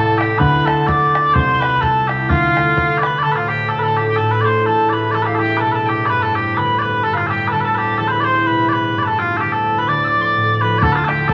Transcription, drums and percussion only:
0.21 bodhran medium
0.41 bodhran medium
0.67 bodhran medium
0.88 bodhran medium
1.15 bodhran medium
1.35 bodhran loud
1.62 bodhran medium
1.83 bodhran medium
2.09 bodhran medium
2.30 bodhran medium
2.57 bodhran medium
2.77 bodhran medium
3.03 bodhran medium
10.82 bodhran medium
11.09 bodhran medium
11.29 bodhran medium

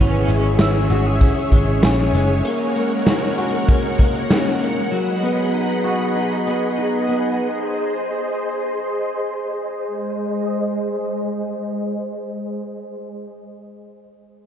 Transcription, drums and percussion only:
0.28 closed hi-hat soft
0.59 snare loud
0.59 closed hi-hat medium
0.90 closed hi-hat medium
1.21 kick medium
1.21 closed hi-hat medium
1.52 kick medium
1.52 closed hi-hat medium
1.83 snare loud
1.83 closed hi-hat medium
2.14 closed hi-hat soft
2.45 closed hi-hat medium
2.76 closed hi-hat soft
3.06 snare loud
3.06 closed hi-hat medium
3.38 closed hi-hat soft
3.69 kick medium
3.69 closed hi-hat medium
3.99 kick medium
3.99 closed hi-hat medium
4.31 snare loud
4.31 closed hi-hat medium
4.61 closed hi-hat soft

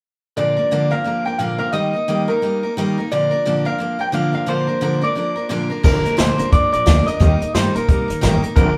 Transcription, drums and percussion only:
5.84 kick loud
5.84 crash loud
6.05 closed hi-hat medium
6.18 snare loud
6.18 closed hi-hat medium
6.39 closed hi-hat medium
6.52 kick loud
6.52 closed hi-hat medium
6.73 closed hi-hat medium
6.87 snare loud
6.87 closed hi-hat medium
7.07 closed hi-hat medium
7.21 kick loud
7.21 closed hi-hat medium
7.41 closed hi-hat medium
7.55 snare loud
7.55 closed hi-hat medium
7.75 closed hi-hat medium
7.89 kick loud
7.89 closed hi-hat medium
8.10 closed hi-hat medium
8.23 snare loud
8.23 closed hi-hat medium
8.43 closed hi-hat medium
8.56 kick loud
8.56 closed hi-hat medium

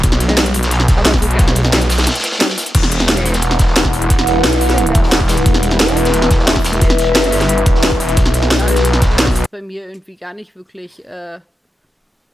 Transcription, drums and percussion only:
0.04 kick loud
0.04 closed hi-hat medium
0.12 snare soft
0.20 closed hi-hat medium
0.29 snare soft
0.29 closed hi-hat soft
0.37 snare loud
0.37 closed hi-hat medium
0.46 closed hi-hat soft
0.54 closed hi-hat medium
0.54 open hi-hat medium
0.63 snare soft
0.63 closed hi-hat soft
0.71 closed hi-hat medium
0.71 closed hi-hat loud
0.80 snare soft
0.80 closed hi-hat soft
0.88 kick loud
0.88 snare medium
0.88 closed hi-hat medium
0.97 snare soft
1.05 snare loud
1.05 closed hi-hat loud
1.05 closed hi-hat medium
1.14 kick medium
1.14 snare soft
1.22 closed hi-hat medium
1.22 open hi-hat medium
1.31 closed hi-hat soft
1.39 kick loud
1.39 closed hi-hat loud
1.48 snare soft
1.55 closed hi-hat medium
1.65 snare soft
1.73 snare loud
1.73 closed hi-hat loud
1.73 closed hi-hat medium
1.81 closed hi-hat soft
1.89 snare loud
1.89 closed hi-hat medium
1.89 open hi-hat medium
1.98 snare loud
1.98 snare soft
1.98 closed hi-hat soft
1.98 closed hi-hat medium
2.02 snare loud
2.02 closed hi-hat medium
2.07 snare medium
2.07 snare soft
2.07 closed hi-hat loud
2.07 closed hi-hat medium
2.11 snare loud
2.11 closed hi-hat medium
2.15 snare medium
2.15 closed hi-hat medium
2.15 closed hi-hat soft
2.20 snare medium
2.20 closed hi-hat medium
2.24 snare loud
2.24 closed hi-hat medium
2.32 snare loud
2.32 closed hi-hat medium
2.40 snare loud
2.40 closed hi-hat medium
2.40 closed hi-hat loud
2.49 snare loud
2.49 closed hi-hat medium
2.58 snare loud
2.58 closed hi-hat medium
2.58 open hi-hat medium
2.66 closed hi-hat soft
2.66 closed hi-hat medium
2.75 kick loud
2.75 closed hi-hat loud
2.75 closed hi-hat medium
2.75 crash medium
2.83 snare soft
2.92 closed hi-hat medium
3.00 snare soft
3.09 snare loud
3.09 closed hi-hat medium
3.17 closed hi-hat soft
3.26 closed hi-hat medium
3.26 open hi-hat medium
3.33 snare medium
3.33 closed hi-hat soft
3.42 closed hi-hat medium
3.42 closed hi-hat loud
3.51 snare soft
3.51 closed hi-hat soft
3.59 kick loud
3.59 snare medium
3.59 closed hi-hat medium
3.68 snare soft
3.76 snare loud
3.76 closed hi-hat loud
3.76 closed hi-hat medium
3.85 kick medium
3.85 snare soft
3.93 closed hi-hat medium
3.93 open hi-hat medium
4.02 closed hi-hat soft
4.10 kick loud
4.10 closed hi-hat loud
4.10 closed hi-hat medium
4.19 snare medium
4.27 closed hi-hat medium
4.44 snare loud
4.44 closed hi-hat medium
4.53 closed hi-hat soft
4.61 open hi-hat medium
4.70 snare soft
4.70 closed hi-hat soft
4.78 closed hi-hat medium
4.87 closed hi-hat soft
4.94 kick loud
4.94 closed hi-hat medium
5.03 snare soft
5.12 snare loud
5.12 closed hi-hat medium
5.20 kick medium
5.20 closed hi-hat soft
5.28 snare loud
5.28 closed hi-hat medium
5.28 open hi-hat medium
5.37 closed hi-hat soft
5.46 kick loud
5.46 closed hi-hat medium
5.54 snare medium
5.63 closed hi-hat medium
5.70 snare soft
5.70 closed hi-hat soft
5.80 snare loud
5.80 closed hi-hat medium
5.88 closed hi-hat soft
5.97 closed hi-hat medium
5.97 open hi-hat medium
6.05 snare soft
6.05 closed hi-hat soft
6.14 closed hi-hat medium
6.22 snare soft
6.31 kick loud
6.31 snare medium
6.31 closed hi-hat medium
6.40 snare soft
6.47 snare loud
6.47 closed hi-hat medium
6.56 kick medium
6.56 snare soft
6.64 snare loud
6.64 closed hi-hat medium
6.64 open hi-hat medium
6.73 closed hi-hat soft
6.81 kick loud
6.81 closed hi-hat medium
6.90 snare soft
6.98 closed hi-hat medium
7.15 snare loud
7.15 closed hi-hat medium
7.24 closed hi-hat soft
7.32 open hi-hat medium
7.41 snare soft
7.41 closed hi-hat soft
7.49 closed hi-hat medium
7.58 closed hi-hat soft
7.66 kick loud
7.66 closed hi-hat medium
7.75 snare soft
7.82 snare loud
7.82 closed hi-hat medium
7.91 kick medium
7.91 closed hi-hat soft
8.00 closed hi-hat medium
8.00 open hi-hat medium
8.08 closed hi-hat soft
8.17 kick loud
8.17 closed hi-hat medium
8.17 closed hi-hat loud
8.26 snare soft
8.34 closed hi-hat medium
8.42 snare soft
8.42 closed hi-hat soft
8.50 snare loud
8.50 closed hi-hat medium
8.59 closed hi-hat soft
8.68 closed hi-hat medium
8.68 open hi-hat medium
8.76 snare soft
8.76 closed hi-hat soft
8.85 closed hi-hat medium
8.93 snare soft
8.93 closed hi-hat soft
9.01 kick loud
9.01 snare soft
9.01 closed hi-hat medium
9.10 snare soft
9.18 snare loud
9.18 closed hi-hat medium
9.27 kick medium
9.27 snare soft
9.35 closed hi-hat medium
9.35 open hi-hat medium

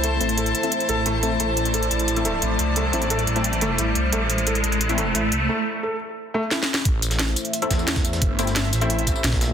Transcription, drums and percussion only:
0.04 closed hi-hat medium
0.21 closed hi-hat medium
0.29 closed hi-hat soft
0.38 closed hi-hat medium
0.46 closed hi-hat soft
0.55 closed hi-hat medium
0.63 closed hi-hat soft
0.72 closed hi-hat medium
0.80 closed hi-hat soft
0.89 closed hi-hat medium
1.06 closed hi-hat medium
1.23 closed hi-hat medium
1.40 closed hi-hat medium
1.57 closed hi-hat medium
1.65 closed hi-hat soft
1.74 closed hi-hat medium
1.83 closed hi-hat soft
1.91 closed hi-hat medium
1.99 closed hi-hat soft
2.08 closed hi-hat medium
2.16 closed hi-hat soft
2.25 closed hi-hat medium
2.42 closed hi-hat medium
2.59 closed hi-hat medium
2.76 closed hi-hat medium
2.93 closed hi-hat medium
3.02 closed hi-hat soft
3.10 closed hi-hat medium
3.19 closed hi-hat soft
3.27 closed hi-hat medium
3.36 closed hi-hat soft
3.44 closed hi-hat medium
3.53 closed hi-hat soft
3.61 closed hi-hat medium
3.78 closed hi-hat medium
3.95 closed hi-hat medium
4.13 closed hi-hat medium
4.30 closed hi-hat medium
4.38 closed hi-hat soft
4.47 closed hi-hat medium
4.55 closed hi-hat soft
4.64 closed hi-hat medium
4.72 closed hi-hat soft
4.81 closed hi-hat medium
4.89 closed hi-hat soft
4.98 closed hi-hat medium
5.15 closed hi-hat medium
5.32 closed hi-hat medium
6.51 snare medium
6.63 snare medium
6.74 snare loud
6.85 kick loud
6.85 closed hi-hat loud
6.85 closed hi-hat medium
7.02 closed hi-hat medium
7.02 tambourine medium
7.11 snare medium
7.11 closed hi-hat soft
7.11 tambourine soft
7.19 snare loud
7.19 closed hi-hat loud
7.19 open hi-hat medium
7.36 closed hi-hat medium
7.36 tambourine medium
7.45 closed hi-hat soft
7.53 closed hi-hat loud
7.53 closed hi-hat medium
7.62 closed hi-hat soft
7.71 kick medium
7.71 snare loud
7.71 closed hi-hat medium
7.71 tambourine medium
7.79 tambourine soft
7.88 snare loud
7.88 snare soft
7.88 closed hi-hat medium
7.96 kick loud
7.96 snare loud
7.96 closed hi-hat medium
8.05 closed hi-hat medium
8.05 tambourine medium
8.13 snare soft
8.13 closed hi-hat medium
8.22 kick loud
8.22 closed hi-hat medium
8.22 closed hi-hat loud
8.39 closed hi-hat medium
8.39 tambourine medium
8.47 snare soft
8.47 closed hi-hat soft
8.47 tambourine soft
8.56 snare loud
8.56 closed hi-hat loud
8.56 closed hi-hat medium
8.73 snare soft
8.73 closed hi-hat medium
8.73 tambourine medium
8.81 closed hi-hat soft
8.90 closed hi-hat loud
8.90 closed hi-hat medium
8.99 closed hi-hat soft
9.07 kick medium
9.07 closed hi-hat medium
9.07 tambourine medium
9.16 tambourine soft
9.24 snare loud
9.24 closed hi-hat loud
9.24 open hi-hat medium
9.33 kick loud
9.33 snare loud
9.33 open hi-hat medium
9.41 snare loud
9.41 closed hi-hat medium
9.41 open hi-hat medium
9.41 tambourine medium

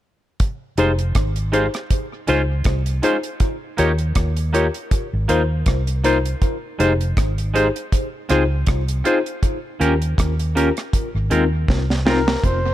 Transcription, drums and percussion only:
0.40 kick loud
0.40 closed hi-hat medium
0.78 closed hi-hat medium
0.99 closed hi-hat soft
1.15 kick loud
1.15 cross-stick loud
1.15 closed hi-hat medium
1.36 closed hi-hat medium
1.53 closed hi-hat medium
1.74 cross-stick medium
1.74 closed hi-hat soft
1.91 kick loud
1.91 closed hi-hat medium
2.28 closed hi-hat medium
2.64 kick loud
2.64 cross-stick loud
2.64 closed hi-hat medium
2.86 closed hi-hat medium
3.03 closed hi-hat medium
3.23 closed hi-hat soft
3.40 kick loud
3.40 closed hi-hat medium
3.78 closed hi-hat medium
3.99 closed hi-hat soft
4.15 kick loud
4.15 cross-stick loud
4.15 closed hi-hat medium
4.37 closed hi-hat medium
4.54 closed hi-hat medium
4.74 closed hi-hat medium
4.91 kick loud
4.91 closed hi-hat medium
5.29 closed hi-hat medium
5.66 kick loud
5.66 cross-stick loud
5.66 closed hi-hat medium
5.87 closed hi-hat medium
6.04 closed hi-hat medium
6.25 closed hi-hat soft
6.42 kick loud
6.42 closed hi-hat medium
6.80 closed hi-hat medium
7.01 closed hi-hat soft
7.17 kick loud
7.17 cross-stick loud
7.17 closed hi-hat medium
7.38 closed hi-hat soft
7.56 closed hi-hat medium
7.76 closed hi-hat soft
7.92 kick loud
7.92 closed hi-hat loud
8.29 cross-stick medium
8.29 closed hi-hat medium
8.67 kick loud
8.67 cross-stick loud
8.67 closed hi-hat medium
8.88 closed hi-hat medium
9.05 closed hi-hat medium
9.26 closed hi-hat soft
9.43 kick loud
9.43 closed hi-hat medium
9.81 closed hi-hat medium
10.02 closed hi-hat soft
10.18 kick loud
10.18 cross-stick loud
10.18 closed hi-hat medium
10.39 closed hi-hat soft
10.57 closed hi-hat medium
10.77 cross-stick medium
10.77 closed hi-hat soft
10.93 kick loud
10.93 closed hi-hat loud
11.31 closed hi-hat medium
11.68 kick loud
11.68 snare medium
11.90 snare medium
12.07 snare medium
12.28 snare medium
12.44 kick loud
12.44 closed hi-hat medium

